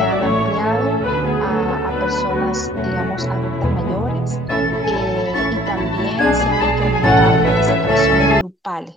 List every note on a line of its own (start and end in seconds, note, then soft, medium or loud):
0.00 0.16 A1 medium
0.00 0.16 A2 medium
0.00 0.20 A3 medium
0.00 0.20 C#4 medium
0.10 0.20 F#4 medium
0.10 0.15 D5 medium
0.10 0.21 D5 medium
0.20 0.58 A1 medium
0.20 0.58 A2 medium
0.20 0.62 A3 medium
0.20 0.29 A3 medium
0.20 0.29 C#4 medium
0.20 0.62 C#4 medium
0.20 0.50 E4 medium
0.20 0.52 C#5 medium
0.20 0.51 C#5 loud
0.41 0.49 A3 medium
0.41 0.49 C#4 medium
0.51 0.62 E4 medium
0.51 0.56 C#5 medium
0.51 0.61 C#5 medium
0.61 1.00 A1 medium
0.61 0.99 A2 medium
0.61 0.71 A3 medium
0.61 1.04 A3 medium
0.61 1.04 C#4 medium
0.61 0.71 C#4 medium
0.61 1.04 C#4 medium
0.61 1.05 A4 medium
0.61 1.04 A4 loud
0.84 0.92 A3 medium
0.84 0.92 C#4 medium
1.04 1.41 D2 medium
1.04 1.42 D2 medium
1.04 1.88 F#3 medium
1.04 1.13 B3 medium
1.04 1.89 B3 medium
1.04 1.25 D4 medium
1.04 1.26 B4 medium
1.04 1.25 B4 loud
1.24 1.46 B3 medium
1.24 1.34 B3 medium
1.24 1.45 G#4 medium
1.24 1.46 G#4 medium
1.46 1.84 D2 medium
1.46 1.85 D2 medium
1.46 1.54 B3 medium
1.46 1.88 C#4 medium
1.46 1.90 A4 medium
1.46 1.89 A4 medium
1.68 1.76 B3 medium
1.89 2.27 D2 medium
1.89 2.31 F#3 medium
1.89 1.98 B3 medium
1.89 2.31 B3 medium
1.89 2.31 D4 medium
1.89 2.31 B4 medium
1.89 2.32 B4 medium
2.11 2.19 B3 medium
2.30 2.70 D2 medium
2.30 2.75 F#3 medium
2.30 2.74 B3 medium
2.30 2.40 B3 medium
2.30 2.74 B3 medium
2.30 2.74 F#4 medium
2.55 2.63 B3 medium
2.74 3.14 E1 medium
2.74 3.13 E2 medium
2.74 3.17 A3 medium
2.74 2.85 A3 medium
2.74 3.17 C#4 medium
2.74 2.85 C#4 medium
2.74 3.19 F#4 medium
2.74 3.18 F#4 medium
2.98 3.07 A3 medium
2.98 3.06 C#4 medium
3.18 3.58 E1 medium
3.18 3.57 E2 medium
3.18 3.61 A3 medium
3.18 4.05 A3 medium
3.18 3.28 A3 soft
3.18 3.62 C#4 medium
3.18 3.28 C#4 soft
3.18 4.06 E4 medium
3.18 4.07 E4 medium
3.42 3.50 A3 soft
3.42 3.50 C#4 medium
3.62 4.01 E1 medium
3.62 4.01 E2 medium
3.62 4.24 E2 medium
3.62 4.27 G#3 medium
3.62 3.72 G#3 medium
3.62 4.27 B3 medium
3.62 3.72 B3 medium
3.85 3.94 G#3 medium
3.85 3.93 B3 soft
4.06 4.45 E1 medium
4.06 4.45 E2 medium
4.06 4.16 G#3 medium
4.06 4.16 B3 soft
4.30 4.38 G#3 medium
4.30 4.38 B3 medium
4.49 4.88 A1 medium
4.49 4.65 A3 medium
4.49 4.58 A3 medium
4.49 4.65 C#4 medium
4.49 4.58 E4 medium
4.49 4.59 E4 medium
4.49 5.31 A4 medium
4.49 4.59 C#5 medium
4.49 4.58 E5 medium
4.49 4.69 A6 medium
4.72 4.80 A3 medium
4.72 4.80 E4 medium
4.72 4.81 E4 medium
4.72 4.81 C#5 medium
4.82 4.92 G#5 medium
4.93 5.30 A1 medium
4.93 5.01 A3 medium
4.93 5.01 E4 medium
4.93 5.02 E4 medium
4.93 5.02 C#5 medium
4.93 5.25 A5 medium
5.14 5.22 A3 medium
5.14 5.22 E4 medium
5.14 5.23 E4 medium
5.14 5.23 C#5 medium
5.26 5.36 B5 medium
5.34 5.72 A1 medium
5.34 5.49 A3 medium
5.34 5.43 A3 medium
5.34 5.49 C#4 medium
5.34 5.50 C#4 medium
5.34 5.77 E4 medium
5.34 5.43 E4 medium
5.34 5.44 C#5 medium
5.34 5.43 C#6 loud
5.34 5.54 A6 medium
5.56 5.64 A3 medium
5.56 5.64 E4 medium
5.56 5.64 C#5 medium
5.66 5.70 B5 medium
5.76 6.14 A1 medium
5.76 5.85 A3 medium
5.76 5.85 E4 medium
5.76 5.86 E4 medium
5.76 6.19 F#4 medium
5.76 5.85 C#5 medium
5.76 6.18 A5 medium
5.97 6.06 A3 medium
5.97 6.05 E4 medium
5.97 6.06 E4 medium
5.97 6.05 C#5 medium
6.19 6.57 B1 medium
6.19 6.27 G#3 medium
6.19 6.35 G#3 medium
6.19 6.27 D4 medium
6.19 6.34 D4 medium
6.19 6.35 D4 medium
6.19 7.02 G#4 medium
6.19 6.27 G#4 medium
6.19 6.27 D5 medium
6.19 6.51 G#5 loud
6.19 6.39 G#6 medium
6.39 6.48 G#3 medium
6.39 6.48 D4 medium
6.39 6.48 G#4 medium
6.39 6.47 D5 medium
6.51 6.62 B5 loud
6.61 6.99 B1 medium
6.61 6.70 G#3 medium
6.61 6.70 D4 medium
6.61 6.69 G#4 medium
6.61 6.69 D5 medium
6.61 6.69 A5 loud
6.82 6.91 G#3 medium
6.82 6.91 D4 medium
6.82 6.90 G#4 medium
6.82 6.90 D5 medium
6.93 6.97 G#5 loud
7.03 7.41 A1 loud
7.03 7.63 A2 loud
7.03 7.18 A3 medium
7.03 7.12 C#4 medium
7.03 7.19 C#4 loud
7.03 7.19 C#4 medium
7.03 7.12 E4 medium
7.03 7.12 A4 medium
7.03 7.46 A4 loud
7.03 7.12 C#5 medium
7.03 7.45 F#5 loud
7.03 7.23 A6 medium
7.24 7.32 C#4 medium
7.24 7.33 E4 medium
7.24 7.33 A4 medium
7.24 7.33 C#5 medium
7.45 7.83 A1 medium
7.45 7.54 C#4 medium
7.45 7.54 E4 medium
7.45 7.55 A4 medium
7.45 7.88 B4 loud
7.45 7.55 C#5 medium
7.45 7.86 E5 loud
7.66 7.75 C#4 medium
7.66 7.74 E4 medium
7.66 7.76 A4 medium
7.66 7.76 C#5 medium
7.87 8.41 C#2 loud
7.87 8.02 A3 medium
7.87 8.02 C#4 medium
7.87 8.27 C#4 medium
7.87 8.27 E4 medium
7.87 8.29 A4 loud
7.87 8.27 A4 medium
7.87 7.96 E5 loud
7.87 8.27 E5 medium
7.87 8.27 A6 medium
8.20 8.30 G#5 loud
8.29 8.41 C#4 medium
8.29 8.41 E4 medium
8.29 8.41 G#4 loud
8.29 8.41 A4 medium
8.29 8.41 E5 medium
8.29 8.41 A5 loud
8.29 8.41 A6 medium